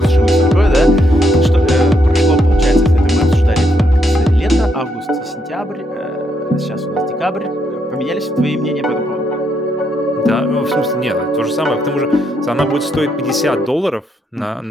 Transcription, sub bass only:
0, 0, Header, 1, 2, 480
1, 0, Start_track
1, 0, Key_signature, 2, "minor"
1, 0, Tempo, 468750
1, 1007, Time_signature, 4, 2, 24, 8
1, 14002, End_track
2, 0, Start_track
2, 0, Title_t, "Sub bass"
2, 0, Program_c, 0, 38
2, 0, Note_on_c, 0, 40, 83
2, 130, Note_off_c, 0, 40, 0
2, 171, Note_on_c, 0, 40, 97
2, 489, Note_off_c, 0, 40, 0
2, 651, Note_on_c, 0, 28, 102
2, 968, Note_off_c, 0, 28, 0
2, 1006, Note_on_c, 0, 40, 97
2, 1330, Note_off_c, 0, 40, 0
2, 1371, Note_on_c, 0, 40, 91
2, 1689, Note_off_c, 0, 40, 0
2, 1726, Note_on_c, 0, 40, 85
2, 2050, Note_off_c, 0, 40, 0
2, 2091, Note_on_c, 0, 40, 100
2, 2408, Note_off_c, 0, 40, 0
2, 2571, Note_on_c, 0, 28, 105
2, 2888, Note_off_c, 0, 28, 0
2, 2926, Note_on_c, 0, 40, 104
2, 3250, Note_off_c, 0, 40, 0
2, 3291, Note_on_c, 0, 40, 94
2, 3608, Note_off_c, 0, 40, 0
2, 3647, Note_on_c, 0, 40, 83
2, 3970, Note_off_c, 0, 40, 0
2, 4011, Note_on_c, 0, 38, 90
2, 4329, Note_off_c, 0, 38, 0
2, 4491, Note_on_c, 0, 35, 91
2, 4809, Note_off_c, 0, 35, 0
2, 14002, End_track
0, 0, End_of_file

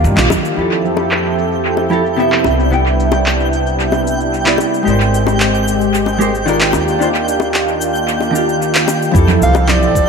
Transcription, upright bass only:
0, 0, Header, 1, 2, 480
1, 0, Start_track
1, 0, Tempo, 535714
1, 518, Time_signature, 4, 2, 24, 8
1, 9037, End_track
2, 0, Start_track
2, 0, Title_t, "Upright bass"
2, 0, Program_c, 0, 32
2, 36, Note_on_c, 0, 43, 113
2, 129, Note_off_c, 0, 43, 0
2, 157, Note_on_c, 0, 34, 82
2, 248, Note_off_c, 0, 34, 0
2, 516, Note_on_c, 0, 41, 68
2, 2173, Note_off_c, 0, 41, 0
2, 2197, Note_on_c, 0, 36, 82
2, 4094, Note_off_c, 0, 36, 0
2, 4357, Note_on_c, 0, 32, 69
2, 6013, Note_off_c, 0, 32, 0
2, 6034, Note_on_c, 0, 39, 77
2, 7932, Note_off_c, 0, 39, 0
2, 8196, Note_on_c, 0, 41, 91
2, 8379, Note_off_c, 0, 41, 0
2, 8436, Note_on_c, 0, 36, 75
2, 8918, Note_off_c, 0, 36, 0
2, 8918, Note_on_c, 0, 29, 80
2, 9037, Note_off_c, 0, 29, 0
2, 9037, End_track
0, 0, End_of_file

